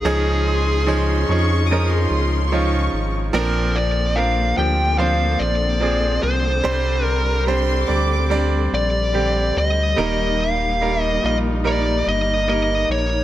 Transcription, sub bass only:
X:1
M:4/4
L:1/8
Q:1/4=72
K:Eb
V:1 name="Sub bass" clef=bass
_D,,3 F,,2 D,,2 A,,, | B,,,3 D,,2 B,,,2 C,, | C,,3 D,,2 B,,,2 D,, | E,,,3 B,,,2 G,,,2 B,,, |]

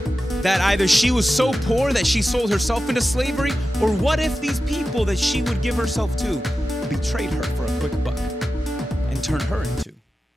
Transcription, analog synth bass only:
X:1
M:4/4
L:1/16
Q:1/4=122
K:Bm
V:1 name="Analog synth bass" clef=bass
B,,, z F,,, z2 F,,, z2 A,,, z4 z B,,,2 | B,,, z F,,, z2 F,,, z2 A,,, z2 B,,, z2 D,,2 | B,,, z F,,, z2 F,,, z2 A,,, z2 B,,, z2 D,,2 | B,,, z F,,, z2 F,,, z2 A,,, z2 B,,, z2 D,,2 |
B,,, z F,,, z2 F,,, z2 A,,, z2 B,,, z E,, B,,, D,, |]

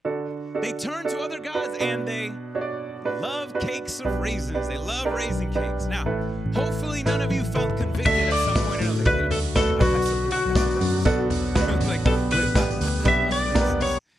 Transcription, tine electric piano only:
X:1
M:4/4
L:1/16
Q:"Swing 16ths" 1/4=120
K:D
V:1 name="Tine electric piano" clef=bass
z16 | z16 | B,,,8- B,,,2 B,,,4 B,,,2 | A,,,3 A,,,4- A,,, A,,,6 z2 |
D,,3 A,,,3 A,,2 D,,6 B,,,2- | B,,,2 z B,,,3 F,,2 B,,,4 D,,2 A,,,2 | B,,,3 A,,,3 D,,2 B,,,8 |]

